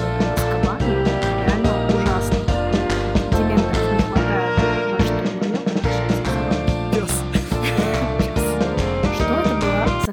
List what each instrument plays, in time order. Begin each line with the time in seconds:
Already playing: fingered electric bass A#1, tonewheel organ F3 D4 A4, horn section A3 D4 F4 A4
0.20 grand piano A#3 F4 A4 D5, snare, closed hi-hat, tambourine
0.37 fingered electric bass A#1, horn section A3 D4 F4 A4, kick, clap, closed hi-hat, tambourine
0.63 kick, snare, closed hi-hat, tambourine
0.79 fingered electric bass C2, grand piano C3 A#3 E4 G4 C5, tonewheel organ G3 C4 E4 A#4, horn section G3 A#3 E4 G4, kick, closed hi-hat, tambourine
1.05 grand piano A#3 E4 G4 D5, snare, closed hi-hat, tambourine
1.22 fingered electric bass A1, clap, closed hi-hat, tambourine
1.48 kick, snare, closed hi-hat, tambourine
1.64 fingered electric bass A#1, grand piano A#2 A#3 D#4 G4 D#5, tonewheel organ G3 A#3 A#4 D#5, kick, closed hi-hat, tambourine
1.88 grand piano A#3 D#4 G4 A4, snare, closed hi-hat, tambourine
1.94 grand piano A#4
2.06 fingered electric bass G1, kick, clap, closed hi-hat, tambourine
2.31 kick, snare, closed hi-hat, tambourine
2.47 fingered electric bass F1, horn section F3 A#3 D4 F4, tonewheel organ F3 A#3 C4 A#4, grand piano A#3 D4 F4 D5, kick, closed hi-hat, tambourine
2.54 tonewheel organ D4
2.72 grand piano A#3 D4 F4 G4, snare, closed hi-hat, tambourine
2.89 fingered electric bass G1, clap, closed hi-hat, tambourine
3.15 kick, snare, closed hi-hat, tambourine
3.31 fingered electric bass F1, tonewheel organ F3 C4 D#4 A4, horn section A3 C4 D#4 A4, grand piano A3 D#4 F4 C5, kick, closed hi-hat, tambourine
3.57 grand piano A3 D#4 F4 A#4, snare, closed hi-hat, tambourine
3.63 grand piano C5
3.73 fingered electric bass A1, horn section A3 C4 D#4 A4, kick, clap, closed hi-hat, tambourine
3.99 kick, snare, closed hi-hat, tambourine
4.15 fingered electric bass A#1, grand piano A#2 A3 D4 F4 A#4, tonewheel organ F3 A#3 D4 A#4, horn section A#3 D4 F4 A#4, kick, snare, crash
4.57 fingered electric bass A#1, grand piano A3 D4 F4 A4, kick, snare
4.63 grand piano A#4
4.99 fingered electric bass A#1, grand piano A3 D4 F4 A4, kick, snare, crash
5.25 tonewheel organ C5 D5, snare
5.41 tonewheel organ F5, snare
5.54 snare
5.66 tonewheel organ G5, snare
5.76 snare
5.83 fingered electric bass A#1, grand piano A#2 D4 F4 A4 A#4, tonewheel organ F3 C4 F4, string section F5 A5 D6, kick, crash, tambourine
5.90 tonewheel organ D4
6.09 snare, closed hi-hat, tambourine
6.25 fingered electric bass C2, grand piano A3 C4 F4 C5, clap, closed hi-hat, tambourine
6.32 grand piano D4
6.51 fingered electric bass D2, snare, closed hi-hat, tambourine
6.67 fingered electric bass A#1, kick, closed hi-hat, tambourine
6.92 snare, closed hi-hat, tambourine
7.09 fingered electric bass C2, clap, closed hi-hat, tambourine
7.35 kick, snare, closed hi-hat, tambourine
7.50 fingered electric bass A#1, grand piano A#2 D4 F4 A4 D5, tonewheel organ F3 A3 D4 A4, string section F5 A5 D6, kick, closed hi-hat, tambourine
7.77 fingered electric bass D2, tenor saxophone A3, snare, closed hi-hat, tambourine
7.93 fingered electric bass C2, clap, closed hi-hat, tambourine
8.19 kick, snare, closed hi-hat, tambourine
8.35 fingered electric bass D2, grand piano D3 G#3 D4 F4 A#4, tonewheel organ F3 A#3 D4 G#4, tenor saxophone A#3, string section G#5 A#5 D6, kick, closed hi-hat, tambourine
8.60 grand piano G#3 D4 F4 C5, snare, closed hi-hat, tambourine
8.73 fingered electric bass F1, tenor saxophone B3, kick
8.78 tenor saxophone C4, clap, closed hi-hat, tambourine
9.03 grand piano G#3 D4 F4 G4, tenor saxophone D4, kick, snare, closed hi-hat, tambourine
9.19 fingered electric bass D#2, grand piano D#3 G3 D#4 A#4 D5, tonewheel organ D#3 A#3 F#4 D5, string section D#4 G5, tenor saxophone D#4, kick, closed hi-hat, tambourine
9.25 tonewheel organ G4
9.44 fingered electric bass D2, snare, closed hi-hat, tambourine
9.61 fingered electric bass A#1, tenor saxophone D4, clap, closed hi-hat, tambourine
9.86 tenor saxophone F4, kick, snare, closed hi-hat, tambourine